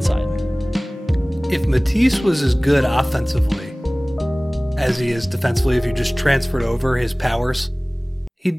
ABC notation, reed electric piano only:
X:1
M:4/4
L:1/16
Q:"Swing 16ths" 1/4=87
K:Fm
V:1 name="Reed electric piano"
c4 z2 [DB]2 [DB]4 [CG]3 z | [Ec]6 [DB]2 [Ge]6 z2 | [F,FGAe]16 |]
V:2 name="Reed electric piano" clef=bass
[G,A,E]6 [E,F,G,C]6 z2 [E,F,C]2- | [E,F,C]8 [E,G,B,]2 z6 | z16 |]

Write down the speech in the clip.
side. If Matisse was as good offensively as he is defensively, if you just transferred over his powers, he'd